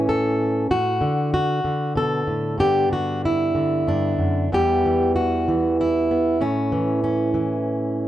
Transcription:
steel-string acoustic guitar
Already playing: A2 E3 C#4
0.09 A4
0.71 A2 F#4
1.01 D3
1.34 F#4
1.64 D3
1.95 B2 A4
2.27 A2
2.58 G2 D3 B3 D4 G4
2.90 D3 F#4
3.25 E4
3.55 D3
3.87 G2 D4
4.19 F#2
4.52 E2 E3 G3 B3 G4
4.86 E3
5.16 F#4
5.48 E3
5.81 E4
6.11 B3
6.41 A2 C#4
6.72 E3
7.04 C#4
7.34 E3

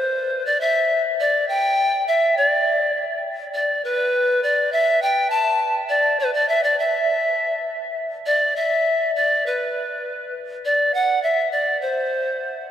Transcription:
pan flute
Already playing: C5
0.46 D5
0.61 E5
1.20 D5
1.49 G5
2.08 E5
2.37 D5
3.54 D5
3.84 B4
4.43 D5
4.72 E5
5.02 G5
5.30 A5
5.89 D5
6.20 B4
6.34 D5
6.49 E5
6.64 D5
6.79 E5
8.26 D5
8.56 E5
9.16 D5
9.46 B4
10.65 D5
10.94 F#5
11.23 E5
11.52 D5
11.81 C5

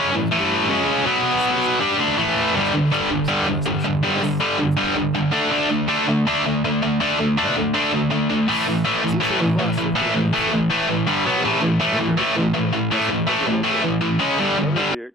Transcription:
distorted electric guitar
Already playing: C#3 G#3 C#4
0.12 A2 E3
0.31 A2 E3 A3
0.69 C#3 G#3 C#4
1.06 B2 F#3 B3
1.81 G3 D4 G4
1.99 D3 A3 D4
2.17 A2 E3 A3
2.55 G2 D3 G3
2.73 G2 D3
2.92 G2 D3 G3
3.10 G2 D3
3.28 G2 D3 G3
3.48 G2 D3
3.66 G2 D3
3.84 G2 D3
4.03 G2 D3 G3
4.21 G2 D3
4.40 G2 D3 G3
4.58 G2 D3
4.77 G2 D3 G3
4.96 G2 D3
5.15 G2 D3
5.32 D3 A3 D4
5.51 D3 A3 D4
5.70 D3 A3
5.88 D3 A3 D4
6.08 D3 A3
6.27 D3 A3 D4
6.45 D3 A3
6.64 D3 A3
6.82 D3 A3
7.00 D3 A3 D4
7.19 D3 A3
7.38 D3 A3 D4
7.57 D3 A3
7.74 D3 A3 D4
7.92 D3 A3
8.11 D3 A3
8.30 D3 A3
8.48 A2 E3 A3
8.66 A2 E3
8.85 A2 E3 A3
9.03 A2 E3
9.20 A2 E3 A3
9.40 A2 E3
9.59 A2 E3
9.78 A2 E3
9.95 A2 E3 A3
10.14 A2 E3
10.33 A2 E3 A3
10.52 A2 E3
10.70 A2 E3 A3
10.89 A2 E3
11.07 G2 D3 G3
11.25 B2 F#3 B3
11.44 A2 E3 A3
11.62 A2 E3
11.80 A2 E3 A3
11.98 A2 E3
12.17 A2 E3 A3
12.36 A2 E3
12.54 A2 E3
12.73 A2 E3
12.91 A2 E3 A3
13.10 A2 E3
13.27 A2 E3 A3
13.47 A2 E3
13.64 A2 E3 A3
13.82 A2 E3
14.01 A2 E3
14.19 C#3 G#3 C#4
14.38 G2 D3 G3
14.57 G2 D3
14.76 G2 D3 G3

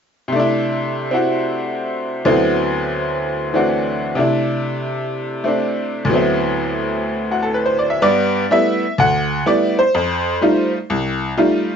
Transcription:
honky-tonk piano
0.28 C3
0.32 A3 D4
0.40 E4
1.11 C4 E4 F#4
2.25 D2 D3 F#3 B3 C4 E4
3.53 E3 A3 C4 D4 F#4
4.15 C3 A3 D4
4.20 E4
5.44 A3 C4 D4
6.05 D2 A2
6.10 F#3 B3 C4
6.16 E4
7.31 F#4
7.42 A4
7.54 B4
7.66 C5
7.79 D5
7.90 E5
8.02 G2 B3 D5
8.51 G3 A3 B3 E4 E5
8.98 D2 F#5
9.46 G3 A3 B3 E4 D5
9.79 C5
9.95 F2
10.41 G3 A3 D#4 F4
10.90 C2
11.37 G3 A3 D#4 F4

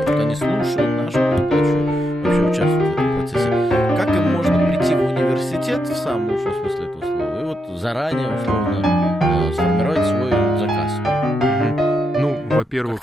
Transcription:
grand piano
Already playing: C5
0.07 D3 D4
0.41 C3 D#4
0.60 F4
0.78 A#2 D4 D5
1.14 C3 D#4 C5
1.32 F4
1.51 D3 A#4
1.87 A4
2.25 F3 D4 A#4
2.42 D#4
2.61 D#3 F4
2.80 G4
2.97 C3 G#4
3.34 A#2 G4
3.52 F4
3.71 A2 F#4 C5
3.89 D4
4.07 G2 D#4
4.26 C4
4.44 F2 D4 D5
4.51 D#5
4.59 D#4 D5
4.66 D#5
4.75 D5
4.80 C3 F4 D#5
4.91 D5
4.98 G4
5.16 C3 F4 C5
5.53 D#4
5.72 D4
5.90 D#4
6.09 F4
6.29 G4
6.46 G#4
6.64 G4
7.02 F4
7.20 D#4
8.11 C3 C4
8.30 A#2
8.47 G#2 C6
8.66 G2
8.84 F2 D4 G#5
9.02 D#4
9.21 D#2 F4 G5
9.38 G4
9.58 F2 G#4 F5
9.95 G2 D#5
10.31 G#2 F4 D5
10.69 G#5
11.05 D3 D4 G5
11.22 B2
11.41 C3 G4 F5
11.60 D3
11.78 F4 D#5
12.14 D5
12.50 D#3 D#4 C5

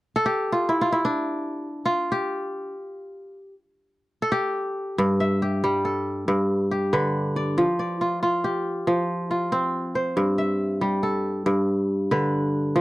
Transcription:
kora
0.16 A4
0.26 G4
0.52 F4
0.69 E4
0.81 F4
0.92 E4
1.05 D4
1.85 F4
2.12 G4
4.22 A4
4.32 G4
4.98 G2
5.20 E5
5.42 G4
5.64 G3
5.85 A4
6.28 G2
6.71 G4
6.93 D3 B4
7.36 D5
7.58 F3
7.79 D5
8.01 F4
8.23 F4
8.44 G4
8.87 F3
9.31 F4
9.52 C4
9.95 C5
10.17 G2
10.38 E5
10.81 G3
11.03 A4
11.46 G2
12.11 D3 B4
12.76 F3

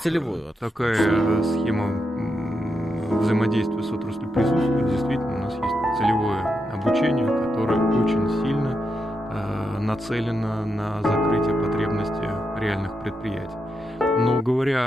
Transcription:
grand piano
0.98 E2 E3 G#3 D#4 E4
3.11 G#3 D#4 E4
4.36 C#2 C#3 B3 C#4 E4
5.63 B5
5.84 A5
6.03 G#5
6.45 E5
6.86 B3 C#4 E4 D#5
7.28 C#5
7.69 A1 A2 A3 C#4 G#4
11.04 A1 A2 A3 C#4 G#4
14.01 C#4 A4

